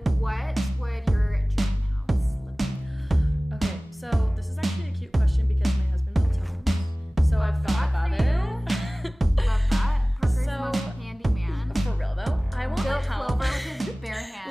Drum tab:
HH |o-o-o-o-|o-o-o-o-|o-o-o-o-|o-o-o-o-|
SD |--o---o-|--o---o-|--o---o-|--o---o-|
BD |o---o---|o---o---|o---o---|o---o---|

HH |o-o-o-o-|o-o-o-o-|xxxxxxxx|
SD |--o---o-|--o---o-|--o---o-|
BD |o---o---|o---o---|o---o---|